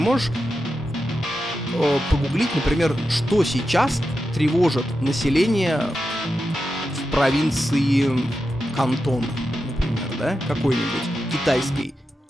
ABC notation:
X:1
M:4/4
L:1/16
Q:1/4=101
K:Ebm
V:1 name="Distorted electric guitar" clef=bass
[E,,B,,]2 [E,,B,,] [E,,B,,] [E,,B,,]2 [E,,B,,] [E,,B,,] [B,,F,B,]2 [B,,F,] [B,,F,] [G,,D,G,]2 [G,,D,] [G,,D,] | [E,,B,,E,]2 [E,,B,,] [E,,B,,] [E,,B,,]2 [E,,B,,] [E,,B,,] [E,,B,,]2 [E,,B,,] [E,,B,,] [E,,B,,]2 [E,,B,,] [E,,B,,] | [E,,B,,]2 [E,,B,,] [E,,B,,] [E,,B,,]2 [E,,B,,] [E,,B,,] [=A,,=E,=A,]2 [A,,E,] [A,,E,] [G,,D,G,]2 [G,,D,] [G,,D,] | [E,,B,,E,]2 [E,,B,,] [E,,B,,] [E,,B,,]2 [E,,B,,] [E,,B,,] [E,,B,,]2 [E,,B,,] [E,,B,,] [E,,B,,]2 [E,,B,,] [E,,B,,] |
[E,,B,,]2 [E,,B,,] [E,,B,,] [E,,B,,]2 [E,,B,,] [E,,B,,] [B,,F,B,]2 [B,,F,] [B,,F,] [G,,D,G,]2 [G,,D,] [G,,D,] |]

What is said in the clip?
можешь э, погуглить, например, что сейчас тревожит население в провинции Кантон, например, да, какой-нибудь китайской.